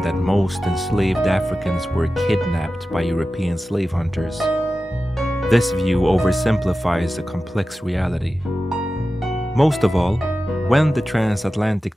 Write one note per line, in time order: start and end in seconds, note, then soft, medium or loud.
0.00 0.12 E1 medium
0.00 0.16 C#4 medium
0.00 0.16 F#4 medium
0.00 0.16 G#4 loud
0.00 0.16 A#4 loud
0.00 0.11 C#5 medium
0.00 0.15 G#5 medium
0.13 0.86 F#1 loud
0.13 0.85 C#3 medium
0.13 0.86 F#3 medium
0.13 0.86 A#3 medium
0.55 0.63 G#5 medium
0.63 1.11 F#4 medium
0.63 1.15 F#5 loud
0.89 1.87 A#1 medium
0.89 1.12 C#3 medium
0.89 1.12 F#3 soft
0.89 1.12 A#3 medium
1.15 1.62 D#4 medium
1.15 1.67 D#5 loud
1.66 2.13 C#4 medium
1.66 2.17 C#5 loud
1.91 2.14 E1 medium
2.16 2.92 F#1 loud
2.16 2.39 B3 medium
2.16 2.39 B4 loud
2.41 2.47 B3 medium
2.41 2.46 B4 loud
2.67 2.90 B3 medium
2.67 3.63 B4 medium
2.90 3.88 A#1 medium
2.90 3.62 D#3 medium
2.90 3.63 F#3 medium
2.90 3.63 B3 medium
3.92 4.16 F#1 loud
4.16 4.89 G#1 loud
4.16 4.50 E3 medium
4.16 4.50 G#3 medium
4.16 4.51 B3 medium
4.40 5.14 D#4 loud
4.40 5.19 D#5 loud
4.92 5.89 B1 medium
5.17 5.42 C#4 medium
5.17 5.44 C#5 loud
5.43 6.16 B3 medium
5.43 6.15 B4 loud
5.94 6.17 A#1 loud
6.18 6.94 B1 loud
6.18 7.16 D#4 medium
6.18 7.16 D#5 loud
6.94 7.91 D#2 loud
6.94 7.66 D#3 medium
6.94 7.66 F#3 medium
6.94 7.67 B3 medium
7.95 8.19 E1 medium
8.20 8.92 F#1 loud
8.45 8.79 C#3 medium
8.45 8.79 F#3 medium
8.45 8.79 A#3 medium
8.71 9.18 A#4 medium
8.71 9.18 A#5 loud
8.97 9.93 A#1 medium
9.22 9.69 F#4 medium
9.22 9.69 F#5 loud
9.71 10.19 E4 medium
9.71 10.23 E5 loud
9.97 10.21 E1 loud
10.21 10.98 F#1 loud
10.21 10.63 D#4 medium
10.21 10.67 D#5 loud
10.47 10.81 D#3 medium
10.47 10.81 F#3 medium
10.47 10.82 B3 medium
10.65 10.72 E5 medium
10.72 11.70 D#4 medium
10.72 11.69 D#5 medium
10.98 11.74 A#1 medium